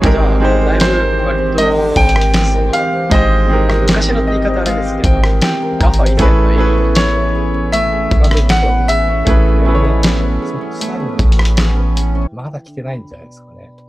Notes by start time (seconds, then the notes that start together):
Already playing: E3 C#4 G#4 B4 C#5
0.02 G#1 G#3 C4 D#4 G4, kick, closed hi-hat
0.06 A#4
0.23 G4
0.40 G#3 C4 D#4 G4
0.45 C5
0.61 A#4
0.80 G4 C5, snare, closed hi-hat
1.00 A#4
1.19 G4
1.38 C4
1.58 G#3 D#5, closed hi-hat
1.77 G4
1.96 G#1 C4 G5, kick, closed hi-hat
2.09 closed hi-hat
2.15 A#4, cross-stick
2.21 closed hi-hat
2.34 G4, snare, closed hi-hat
2.54 A#4
2.73 G4 F5, closed hi-hat
2.92 C4
3.10 G#1 G#3 C4 D#4 G4 D#5, kick, closed hi-hat
3.15 C5
3.31 G4
3.48 G#3 C4 D#4 G4
3.53 A#4
3.70 A#4, cross-stick
3.88 G4, snare, closed hi-hat
4.08 A#4
4.27 G4 D#5
4.47 C4
4.66 G#3 F5, closed hi-hat
4.85 G4
5.04 G#1 C4 G5, kick, closed hi-hat
5.23 A#4, cross-stick
5.41 G4 G5, snare, closed hi-hat
5.62 A#4
5.81 G#1 G4 A#5, kick, closed hi-hat
5.94 closed hi-hat
6.01 C4
6.06 closed hi-hat
6.17 A1 A3 B3 C#4 E4 G#4, kick, closed hi-hat
6.22 B4
6.39 G#4
6.56 A3 C#4 E4 G#4
6.60 B4
6.78 B4
6.95 G#4 C#5, snare, closed hi-hat
7.16 B4
7.35 G#4
7.54 C#4
7.72 A3 E5, closed hi-hat
7.92 G#4
8.11 A1 C#4, kick, closed hi-hat
8.24 closed hi-hat
8.31 B4, cross-stick
8.37 closed hi-hat
8.49 G#4 F#5, snare, closed hi-hat
8.69 B4
8.88 G#4 E5, closed hi-hat
9.08 C#4
9.25 A1 A3 C#4 E4 G#4, kick, closed hi-hat
9.30 B4
9.46 G#4
9.63 A3 C#4 E4 G#4
9.68 B4
9.75 C#5
9.84 B4
10.03 G#4, snare, closed hi-hat
10.23 B4
10.42 G#4
10.61 C#4
10.81 A3, closed hi-hat
11.00 G#4
11.19 A1 C#4, kick, closed hi-hat
11.32 closed hi-hat
11.38 B4, cross-stick
11.45 closed hi-hat
11.57 G#4, snare, closed hi-hat
11.77 B4
11.96 G#4, closed hi-hat
12.15 C#4